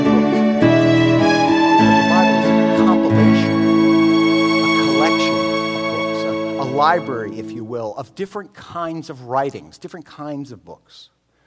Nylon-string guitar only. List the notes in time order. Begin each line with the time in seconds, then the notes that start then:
0.05 D3 A3 D4 F#4
0.32 A3 D4 F#4
0.60 E2 B2 E3 G#3 D4 E4
1.18 E3 G#3 D4 E4
1.48 E3 G#3 D4 E4
1.78 A2 E3 A3 C#4 E4
2.43 E3 A3 C#4 E4
2.78 A3 C#4 E4
3.10 A2
3.15 E3
3.20 A3
3.24 C#4 E4